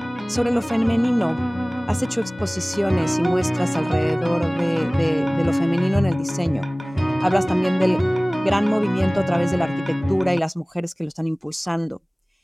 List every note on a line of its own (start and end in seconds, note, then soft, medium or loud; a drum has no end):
0.00 0.41 B2 medium
0.00 0.17 G#3 soft
0.00 0.20 B3 medium
0.00 0.18 B3 soft
0.00 1.56 C#4 medium
0.00 0.19 D#4 medium
0.00 0.16 B4 medium
0.00 0.20 B4 medium
0.00 bodhran medium
0.16 0.51 G#3 soft
0.16 0.37 G#3 medium
0.16 0.52 B3 soft
0.16 0.52 D#4 soft
0.16 0.36 G#4 medium
0.16 0.37 G#4 medium
0.16 0.19 C#5 medium
0.16 bodhran medium
0.35 0.92 F#2 medium
0.35 0.61 B3 medium
0.35 0.58 B4 medium
0.35 0.60 B4 medium
0.35 bodhran medium
0.52 0.68 G#3 soft
0.52 0.69 B3 soft
0.52 0.69 D#4 medium
0.52 bodhran soft
0.58 0.69 D#5 medium
0.58 0.70 D#5 medium
0.58 0.62 F#5 medium
0.62 0.69 D#4 medium
0.69 0.92 G#3 medium
0.69 1.02 B3 medium
0.69 0.88 C#4 medium
0.69 1.03 D#4 medium
0.69 0.85 C#5 medium
0.69 0.83 C#5 medium
0.69 bodhran medium
0.83 1.43 B2 medium
0.83 2.56 B3 loud
0.83 2.90 B4 medium
0.83 0.86 D#5 medium
0.83 bodhran medium
0.87 2.52 B4 medium
1.02 1.18 F#3 medium
1.02 1.19 B3 soft
1.02 1.20 D#4 medium
1.02 bodhran medium
1.19 1.52 F#3 medium
1.19 1.53 B3 soft
1.19 1.54 D#4 medium
1.19 bodhran medium
1.29 bodhran medium
1.37 1.94 F#2 medium
1.37 bodhran medium
1.53 1.69 F#3 soft
1.53 1.70 B3 soft
1.53 1.71 D#4 medium
1.53 bodhran soft
1.70 2.03 F#3 medium
1.70 2.04 B3 soft
1.70 2.05 D#4 medium
1.70 bodhran medium
1.88 2.44 B2 medium
1.88 bodhran medium
2.04 2.20 F#3 soft
2.04 2.22 B3 soft
2.04 2.22 D#4 soft
2.04 bodhran medium
2.21 2.54 F#3 soft
2.21 2.55 B3 soft
2.21 2.56 D#4 medium
2.21 bodhran medium
2.39 2.95 F#2 medium
2.39 bodhran medium
2.55 2.71 F#3 soft
2.55 2.72 B3 soft
2.55 2.73 D#4 medium
2.55 bodhran soft
2.72 2.95 F#3 medium
2.72 3.24 B3 soft
2.72 3.24 D#4 medium
2.72 bodhran medium
2.82 2.92 C#4 medium
2.90 3.91 B2 medium
2.90 3.04 B2 loud
2.90 3.26 D#4 loud
2.90 3.22 D#5 medium
2.90 2.98 D#5 medium
2.90 bodhran medium
2.98 3.13 E5 medium
2.98 3.02 F#5 medium
3.08 bodhran soft
3.13 3.25 D#5 medium
3.24 3.38 F#2 loud
3.24 3.73 F#3 medium
3.24 3.75 B3 medium
3.24 3.74 D#4 medium
3.24 3.42 F#4 loud
3.24 3.40 F#5 loud
3.24 3.42 F#5 medium
3.24 bodhran medium
3.41 3.68 B2 loud
3.41 3.60 D#4 loud
3.41 3.57 D#5 medium
3.41 3.56 D#5 medium
3.41 bodhran medium
3.56 3.78 C#4 loud
3.56 3.74 C#5 medium
3.56 3.75 C#5 medium
3.56 3.59 F#5 medium
3.74 3.88 B2 loud
3.74 4.23 F#3 medium
3.74 4.24 B3 medium
3.74 4.25 D#4 medium
3.74 3.92 D#4 loud
3.74 3.92 D#5 medium
3.74 3.93 D#5 medium
3.74 bodhran medium
3.91 4.99 B2 medium
3.91 4.06 B2 loud
3.91 4.20 F#4 loud
3.91 4.23 F#5 medium
3.91 4.22 F#5 medium
3.91 bodhran medium
4.10 bodhran medium
4.22 4.75 F#3 medium
4.22 4.76 B3 soft
4.22 4.76 D#4 medium
4.22 4.28 E4 medium
4.22 4.41 D#5 medium
4.22 4.26 G#5 medium
4.26 4.39 B2 medium
4.26 4.44 D#4 medium
4.26 4.43 D#5 medium
4.26 bodhran medium
4.42 4.69 B2 medium
4.42 4.79 C#4 loud
4.42 4.58 C#5 medium
4.42 4.57 C#5 medium
4.42 bodhran medium
4.57 4.76 C#5 medium
4.57 4.77 C#5 medium
4.57 4.60 D#5 medium
4.57 bodhran medium
4.76 4.90 B2 loud
4.76 4.99 F#3 medium
4.76 7.30 B3 soft
4.76 4.96 B3 medium
4.76 5.34 D#4 medium
4.76 4.92 B4 medium
4.76 4.90 B4 medium
4.76 bodhran medium
4.90 5.94 C#3 medium
4.90 5.92 C#5 medium
4.90 4.94 D#5 medium
4.90 bodhran medium
4.94 5.07 C#3 loud
4.94 5.96 C#4 loud
4.94 5.96 C#5 medium
5.27 5.41 G#2 medium
5.27 5.77 G#3 medium
5.27 5.78 C#4 medium
5.27 5.78 E4 medium
5.27 bodhran medium
5.45 5.71 C#3 loud
5.45 bodhran medium
5.78 5.92 C#3 loud
5.78 6.28 G#3 medium
5.78 6.29 C#4 soft
5.78 6.30 E4 medium
5.78 bodhran medium
5.95 6.08 C#3 medium
5.95 7.02 C#3 medium
5.95 bodhran medium
6.12 bodhran medium
6.29 6.42 C#3 medium
6.29 6.79 G#3 medium
6.29 6.79 C#4 soft
6.29 6.80 E4 medium
6.29 bodhran medium
6.46 6.73 C#3 medium
6.46 bodhran loud
6.63 bodhran medium
6.80 6.94 C#3 loud
6.80 7.02 G#3 medium
6.80 9.35 C#4 medium
6.80 7.37 E4 medium
6.80 bodhran medium
6.97 7.98 B2 medium
6.97 7.10 B2 loud
6.97 7.29 D#4 loud
6.97 7.27 D#5 medium
6.97 7.08 D#5 loud
6.97 bodhran medium
7.09 7.19 D#5 medium
7.14 bodhran soft
7.20 7.31 D#5 medium
7.27 7.80 F#3 medium
7.27 7.81 B3 medium
7.27 7.47 F#4 loud
7.27 7.48 F#5 medium
7.27 7.31 G#5 medium
7.27 bodhran medium
7.31 7.45 F#2 loud
7.31 7.82 D#4 medium
7.31 7.49 F#5 medium
7.48 7.75 B2 loud
7.48 7.67 D#4 loud
7.48 7.65 D#5 medium
7.48 7.64 D#5 medium
7.48 bodhran medium
7.65 7.84 C#4 loud
7.65 7.82 C#5 medium
7.65 7.81 C#5 medium
7.81 7.96 B2 medium
7.81 8.32 F#3 medium
7.81 8.33 B3 medium
7.81 8.33 D#4 medium
7.81 8.01 D#4 loud
7.81 7.99 D#5 loud
7.81 7.98 D#5 medium
7.81 bodhran medium
7.99 9.06 B2 medium
7.99 8.13 B2 loud
7.99 8.35 F#4 loud
7.99 8.33 F#5 medium
7.99 8.35 F#5 medium
7.99 bodhran medium
8.16 bodhran medium
8.32 8.47 B2 medium
8.32 8.82 F#3 medium
8.32 8.84 B3 medium
8.32 8.52 D#4 loud
8.32 8.84 D#4 medium
8.32 8.46 D#5 medium
8.32 8.49 D#5 medium
8.32 bodhran medium
8.46 8.50 F#5 medium
8.46 bodhran medium
8.50 8.77 B2 medium
8.50 8.84 C#4 loud
8.50 8.63 C#5 medium
8.50 8.82 C#5 medium
8.63 8.84 C#5 medium
8.63 8.67 D#5 medium
8.63 bodhran medium
8.83 8.98 B2 medium
8.83 9.06 F#3 medium
8.83 10.39 B3 soft
8.83 9.03 B3 medium
8.83 9.41 D#4 medium
8.83 9.01 B4 medium
8.83 bodhran medium
9.00 10.01 C#3 medium
9.00 9.15 C#3 loud
9.00 10.03 C#4 loud
9.00 9.99 C#5 medium
9.00 10.00 C#5 medium
9.00 bodhran medium
9.18 bodhran soft
9.34 9.49 G#2 medium
9.34 9.84 G#3 medium
9.34 9.85 C#4 medium
9.34 9.86 E4 medium
9.34 bodhran medium
9.51 9.79 C#3 loud
9.51 bodhran medium
9.85 10.00 C#3 medium
9.85 10.35 G#3 medium
9.85 10.36 C#4 medium
9.85 10.36 E4 medium
9.85 bodhran medium
10.02 10.39 C#3 medium
10.02 10.16 C#3 medium
10.02 bodhran medium
10.21 bodhran medium
10.36 10.39 G#3 medium